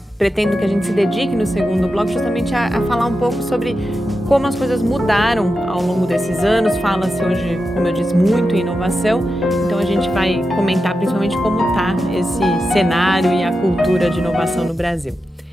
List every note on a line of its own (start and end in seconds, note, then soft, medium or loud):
0.44 1.58 A#1 soft
0.44 1.04 C#5 medium
0.65 0.97 F3 soft
0.85 1.16 F4 soft
1.03 1.36 C#4 soft
1.03 1.61 F5 soft
1.23 1.54 F3 soft
1.42 1.73 F2 soft
1.60 1.91 F3 soft
1.60 2.17 D#5 medium
1.80 2.10 F2 soft
1.98 2.29 F4 soft
2.16 2.49 C#4 soft
2.16 2.75 C#5 medium
2.37 2.68 F3 soft
2.56 2.76 F2 soft
2.74 3.86 C#2 soft
2.74 5.01 G#4 medium
2.94 3.24 F3 soft
3.13 3.43 F4 soft
3.31 3.62 C#4 soft
3.50 3.81 F3 soft
3.69 4.00 G#2 soft
3.88 4.19 F3 soft
4.07 4.38 G#2 soft
4.26 4.56 F4 soft
4.45 4.75 C#4 soft
4.63 4.94 F3 soft
4.82 5.02 G#2 soft
4.99 6.09 C2 soft
4.99 5.57 A4 medium
5.20 5.51 F3 soft
5.39 5.69 F4 soft
5.56 5.87 D#4 soft
5.56 6.12 F5 medium
5.76 6.06 F3 soft
5.94 6.24 C3 soft
6.12 6.43 F3 soft
6.12 6.40 D#5 medium
6.31 6.61 C3 soft
6.39 6.67 F5 medium
6.49 6.79 F4 soft
6.66 6.97 D#4 soft
6.66 7.22 D#5 medium
6.86 7.15 F3 soft
7.03 7.22 C3 soft
7.20 8.30 A#1 soft
7.20 7.77 C#5 medium
7.41 7.71 F3 soft
7.59 7.89 F4 soft
7.76 8.08 C#4 soft
7.76 8.33 C5 medium
7.97 8.27 F3 soft
8.15 8.45 F2 soft
8.33 8.64 F3 soft
8.33 9.44 A#4 medium
8.53 8.83 F2 soft
8.70 9.00 F4 soft
8.89 9.18 C#4 soft
9.07 9.37 F3 soft
9.26 9.42 F2 soft
9.42 10.48 F2 soft
9.42 9.97 C5 medium
9.61 9.90 F3 soft
9.80 10.09 F4 soft
9.96 10.27 C4 soft
9.96 10.51 F5 medium
10.15 10.45 F3 soft
10.33 10.63 C3 soft
10.50 10.81 F3 soft
10.50 11.33 A5 medium
10.70 10.99 C3 soft
10.88 11.17 F4 soft
11.06 11.35 C4 soft
11.25 11.53 F3 soft
11.32 11.60 C6 medium
11.42 11.60 C3 soft
11.59 12.67 A#1 soft
11.59 12.42 A#5 medium
11.80 12.08 F3 soft
11.97 12.26 C#4 soft
12.16 12.45 F4 soft
12.34 12.63 A#3 soft
12.42 12.70 G#5 medium
12.53 12.81 F3 soft
12.70 13.00 F2 soft
12.70 13.24 F#5 medium
12.89 13.17 F3 soft
13.07 13.35 C#4 soft
13.24 13.54 F4 soft
13.24 13.79 F5 medium
13.43 13.72 A#3 soft
13.61 13.80 F3 soft
13.78 14.68 D#2 soft
13.78 14.36 D#5 medium
13.98 14.29 F#3 soft
14.17 14.47 D#4 soft
14.34 14.66 F#4 soft
14.34 14.68 F#5 medium
14.54 14.68 A#3 soft